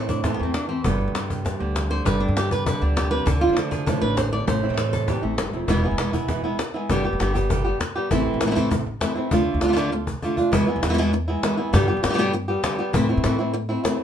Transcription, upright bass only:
Already playing: A2
0.40 E2
0.85 G1
1.08 G2
1.60 D2
2.05 G1
2.28 G2
2.81 D2
3.26 D2
3.49 D3
4.02 A1
4.47 A1
4.70 A2
5.23 A1
5.38 G1
5.53 E1
5.68 E1
5.91 E1
5.99 E1
6.89 G1
7.13 G1
7.20 G1
8.11 A1
8.34 A1
8.42 A1
9.32 D2
9.54 D2
9.62 D2
10.53 E2
10.76 E2
10.83 E2
11.74 G2
11.97 G2
12.04 G2
12.94 A2
13.17 A2
13.25 A2

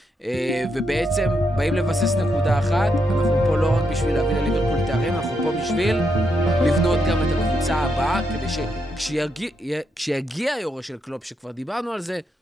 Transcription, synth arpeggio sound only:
0.33 G2
0.49 D4
0.64 G3
0.80 A#3
0.95 A#2
1.10 G2
1.26 A#2
1.41 G2
1.56 G2
1.71 D4
1.87 G3
2.02 A#3
2.17 A#2
2.32 G2
2.48 A#2
2.63 G2
2.78 G2
2.94 D4
3.09 G3
3.25 A#3
3.40 A#2
3.55 G2
3.70 A#2
3.86 G2
4.01 G2
4.16 D4
4.32 G3
4.47 A#3
4.62 A#2
4.78 G2
4.93 A#2
5.08 G2
5.24 F2
5.39 C4
5.54 F3
5.69 A3
5.85 A2
6.00 F2
6.15 A2
6.31 F2
6.46 F2
6.61 C4
6.76 F3
6.92 A3
7.07 A2
7.22 F2
7.38 A2
7.53 F2
7.68 F2
7.84 C4
7.99 F3
8.14 A3
8.29 A2
8.45 F2
8.60 A2
8.76 F2
8.91 F2
9.06 C4
9.22 F3
9.37 A3
9.52 A2
9.67 F2
9.83 A2
9.98 F2

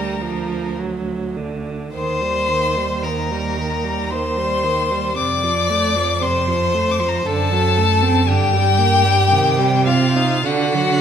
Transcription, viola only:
Already playing: G3
0.21 F3
0.78 F#3
1.36 D3
1.94 D#3
2.21 G3
2.49 D#3
2.76 G3
3.03 D#3
3.31 G3
3.58 D#3
3.84 G3
4.11 D#3
4.37 G3
4.64 D#3
4.90 G3
5.16 C3
5.43 F3
5.69 A3
5.95 F3
6.22 C3
6.47 F3
6.74 A3
7.00 F3
7.26 D3
7.52 F#3
7.77 A3
8.02 C4
8.27 D3
8.53 G3
8.78 A#3
9.04 G3
9.31 D#3
9.58 G3
9.86 C4
10.16 D#4
10.45 D3
10.75 F#3

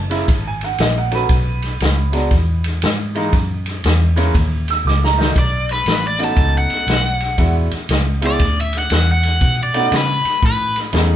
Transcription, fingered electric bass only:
Already playing: F#1
0.28 G#1
0.79 A#1
1.30 B1
1.81 C#2
2.31 E2
2.83 G#2
3.33 F#2
3.85 E2
4.35 D#2
4.85 C#2
5.36 B1
5.86 A1
6.37 C#2
6.87 B1
7.38 E2
7.72 muted fingered electric bass stroke
7.89 C#2
8.40 D2
8.91 E2
9.41 B2
9.92 C#3
10.25 muted fingered electric bass stroke
10.43 A2
10.93 E2

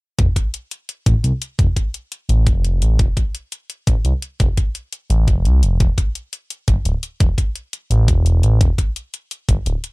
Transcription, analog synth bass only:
0.19 F1
1.06 A1
1.24 C2
1.59 F1
2.29 A1
2.47 F1
2.82 A1
2.99 F1
3.87 A1
4.05 C2
4.40 F1
5.10 A1
5.28 F1
5.45 C2
5.62 F1
5.80 E1
6.68 G1
6.85 D1
7.20 E1
7.90 A1
8.08 E1
8.43 A1
8.61 E1
9.49 G1
9.66 D1

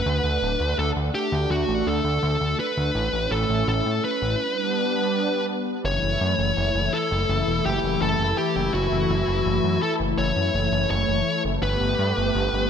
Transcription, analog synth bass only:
0.06 D2
0.24 D2
0.42 D1
0.60 D2
0.78 D2
0.96 D2
1.32 D2
1.50 D2
1.68 A1
1.87 D2
2.04 D2
2.23 D2
2.41 D2
2.77 D2
2.95 A1
3.13 A1
3.31 A1
3.49 A1
3.68 A1
3.86 A2
4.22 A1
5.84 F#1
6.03 F#1
6.21 F#2
6.39 F#1
6.57 F#1
6.75 F#1
7.11 F#1
7.29 F#1
7.48 E1
7.65 F#1
7.84 F#1
8.01 F#1
8.19 F#1
8.56 F#1
8.74 F#1
8.92 F#1
9.10 F#1
9.28 F#1
9.46 F#1
9.64 F#2
10.00 F#1
10.18 F#1
10.36 F#2
10.54 F#1
10.72 F#1
10.90 F#1
11.08 F#1
11.45 F#1
11.62 G1
11.81 G1
11.99 G2
12.17 G1
12.35 G1
12.53 G1

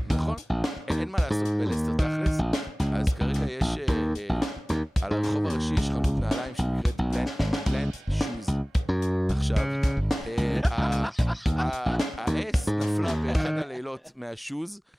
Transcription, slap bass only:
0.10 D#2
0.37 muted slap bass stroke
0.50 A#1
0.76 muted slap bass stroke
0.90 D#2
1.18 muted slap bass stroke
1.30 G#2
1.72 D#2
1.99 D#3
2.39 A#1
2.67 muted slap bass stroke
2.80 C#2
3.21 C#2
3.61 A#1
3.88 D#2
4.15 muted slap bass stroke
4.29 A#1
4.56 muted slap bass stroke
4.70 D#2
4.97 muted slap bass stroke
5.11 G#2
5.50 D#2
5.77 C#2
6.17 G#1
6.45 muted slap bass stroke
6.59 B1
6.99 B1
7.39 G#1
7.66 C#2
7.94 muted slap bass stroke
8.07 G#1
8.34 muted slap bass stroke
8.48 C#2
8.75 muted slap bass stroke
8.88 F#2
9.29 C#2
9.56 C#3
9.97 G#1
10.25 muted slap bass stroke
10.37 C#2
10.78 C#2
11.19 A#1
11.46 D#2
11.73 muted slap bass stroke
11.86 A#1
12.13 muted slap bass stroke
12.27 D#2
12.54 muted slap bass stroke
12.67 G#2
13.08 D#2
13.35 D#3

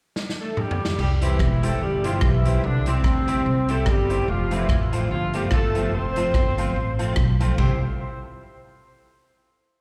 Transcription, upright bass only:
0.98 C2
1.39 E1
1.81 G1
2.22 B1
2.64 C2
3.04 D2
3.46 C2
3.87 G1
4.28 F1
4.69 A1
5.11 G1
5.52 G1
5.94 F1
6.34 G1
6.76 A1
7.17 B1
7.58 C2

